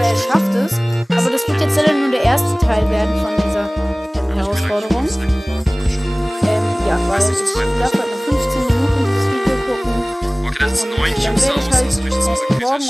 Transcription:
Already playing: G2 A#3 F4 A4 C5
0.34 G3, snare, closed hi-hat
0.71 A#2, closed hi-hat
1.10 F3 A#4, closed hi-hat
1.47 G2 A#3 F4 G4 A4, closed hi-hat
1.86 G4, snare, closed hi-hat
2.24 G2 F4, kick, closed hi-hat
2.62 C2 D#4 A#4 D5, kick, closed hi-hat
2.82 kick
3.00 closed hi-hat
3.38 C2, snare, closed hi-hat
3.58 C2
3.76 C2, closed hi-hat
3.96 C2
4.14 C2, closed hi-hat
4.52 F2 D#4 G4 D5, closed hi-hat
4.90 C2, snare, closed hi-hat
5.10 C2, snare
5.29 kick, closed hi-hat
5.47 D2
5.66 G1 A#3 F4 A4, kick, closed hi-hat
5.86 kick
6.05 F4, closed hi-hat
6.42 G2, snare, closed hi-hat
6.80 A#1, closed hi-hat
7.17 F2 G4, closed hi-hat
7.55 G1 A#3 F4 A#4, closed hi-hat
7.92 A#4, snare, closed hi-hat
8.30 G1 C5, kick, closed hi-hat
8.68 G2 A#3 F4 A#4, kick, closed hi-hat
8.89 kick, snare
9.05 G4, closed hi-hat
9.45 G1, snare, closed hi-hat
9.66 G1
9.83 G1 F4, closed hi-hat
10.04 G1
10.22 G1, closed hi-hat
10.59 C2 A#3 F4 A#4, closed hi-hat
10.97 G1, kick
11.15 G1 G#4, mid tom
11.36 C5, snare
11.56 A#1, snare
11.72 C2 D4 D#4 A#4, kick, closed hi-hat
11.93 kick
12.12 C5, closed hi-hat
12.50 C3, snare, closed hi-hat

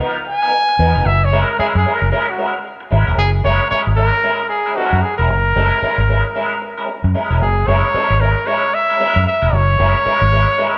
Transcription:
0.00 F3 B3 D#4 A#4
0.26 G#5, muted clean electric guitar stroke
0.42 F3 B3 D#4 A#4
0.53 muted clean electric guitar stroke
0.69 muted clean electric guitar stroke
0.79 E2 F3 B3 D#4 A#4
0.95 F1 F3 B3 D#4 A#4
1.06 F#1 E5
1.24 C#5
1.32 G#3 C#4 E4 A#4
1.42 A#4
1.59 G#3 C#4 E4 G#4 A#4, muted fingered electric bass stroke
1.75 F#2 G#4, muted clean electric guitar stroke
1.85 G#3 C#4 E4 A#4
1.94 A#4
2.01 F#1, muted clean electric guitar stroke
2.12 G#3 C#4 E4 A#4
2.27 F#4, muted clean electric guitar stroke
2.38 G#3 C#4 E4 A#4
2.54 muted clean electric guitar stroke
2.64 muted clean electric guitar stroke
2.80 muted clean electric guitar stroke
2.91 G#1 G#3 C#4 E4 A#4
3.07 E1 G#3 C#4 E4 A#4
3.18 F#1 G#4
3.44 F#1 G#3 C#4 E4 A#4 C#5
3.70 G#3 C#4 E4 A#4 C#5, muted fingered electric bass stroke
3.87 G#1, muted clean electric guitar stroke
3.96 G#3 C#4 E4 A#4
4.12 muted clean electric guitar stroke
4.23 G#3 C#4 E4 A#4
4.49 G#4, muted clean electric guitar stroke
4.66 G#3 C#4 E4 A#4
4.76 G#3 C#4 E4 F#4 A#4
4.93 F#2
5.02 G#4, muted clean electric guitar stroke
5.18 E1 G#3 C#4 E4 A#4
5.30 F#1
5.56 F#1 G#3 C#4 E4 A#4
5.82 G#3 C#4 E4 A#4, muted fingered electric bass stroke
5.98 G#1, muted clean electric guitar stroke
6.09 G#3 C#4 E4 A#4
6.25 muted clean electric guitar stroke
6.35 G#3 C#4 E4 A#4
6.62 muted clean electric guitar stroke
6.78 G#3 C#4 E4 A#4
6.89 muted clean electric guitar stroke
7.04 F#2, muted clean electric guitar stroke
7.14 G#3 C#4 E4 A#4
7.30 E1 G#3 C#4 E4 A#4
7.41 F#1 G#4
7.67 F#1 G#3 C#4 E4 A#4 C#5
7.94 G#3 C#4 E4 A#4, muted fingered electric bass stroke
8.10 G#1, muted clean electric guitar stroke
8.20 G#3 C#4 E4 A#4
8.36 muted clean electric guitar stroke
8.46 G#3 C#4 E4 A#4 C#5
8.73 E5, muted clean electric guitar stroke
8.89 G#3 C#4 E4 A#4
9.00 G#3 C#4 E4 A#4
9.16 F#2
9.27 E5, muted clean electric guitar stroke
9.42 E1 G#3 C#4 E4 A#4
9.53 F#1 C#5
9.79 F#1 G#3 C#4 E4 A#4
10.05 G#3 C#4 E4 A#4, muted fingered electric bass stroke
10.22 G#1, muted clean electric guitar stroke
10.32 G#3 C#4 E4 A#4
10.48 muted clean electric guitar stroke
10.58 G#3 C#4 E4 A#4

